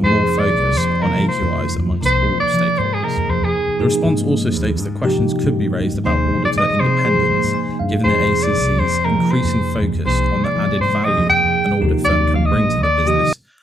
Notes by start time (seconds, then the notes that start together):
0.02 F2 C3 F3 A#3 D#4 G#4 C5
0.39 D5
0.53 C2
0.77 F2 C5
1.02 C3 F3 A#3 D#4 F4 A#4
1.16 F3
1.28 C5
1.41 F2
1.78 F2
1.90 F2
2.01 C2 C3 F3 A#3 D#4 A#4
2.06 C5
2.40 D5, muted fingered electric bass stroke
2.54 F3
2.67 muted fingered electric bass stroke
2.78 G#2 C5
2.94 G#4
3.02 C3 F3 A#3 D#4 G#4 A#4
3.17 F2
3.29 F2 C5
3.42 F2 G#4
3.68 muted fingered electric bass stroke
3.78 G#2 C3 F3 A#3 D#4 G#4
4.05 G#2
4.55 D#2
4.81 G#2
5.03 C3 F3 A#3 D#4 G4
5.18 G#2
5.44 G#2
5.81 G#2
5.94 G#2
6.04 D#2 C3 F3 A#3 D#4 G#4 C5
6.44 D5, muted fingered electric bass stroke
6.56 G#2 D#5
6.69 muted fingered electric bass stroke
6.80 C3 C5
7.04 C3 F3 A#3 D#4 G#4
7.18 G#2
7.30 G#2
7.44 G#2
7.54 G#5
7.68 muted fingered electric bass stroke
7.79 G2 F5
8.03 F2 C3 F3 A#3 D#4 G#4 C5
8.43 D5
8.56 C2
8.79 F2 C5
9.04 C3 F3 A#3 D#4 G#4 A#4
9.19 F3
9.31 C5
9.44 F2
9.81 F2
9.94 F2
10.05 C2 C3 F3 A#3 D#4 G#4 C5
10.44 D5, muted fingered electric bass stroke
10.55 F3
10.68 muted fingered electric bass stroke
10.80 G#2 C5
11.05 C3 F3 A#3 D#4 G#4 D#5
11.18 F2
11.29 F2 G5
11.44 F2
11.68 muted fingered electric bass stroke
11.80 D#2 C3 F3 A#3 D#4 G4
12.05 D#2 D5
12.36 F5
12.46 D#5
12.55 A#1
12.81 D#2 D5
13.05 C3 F3 A#3 D#4 G4 D#5
13.18 D#3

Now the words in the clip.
more focus on AQIs amongst all stakeholders. The response also states that questions could be raised about auditor independence, given the ACC's increasing focus on the added value an audit firm can bring to the business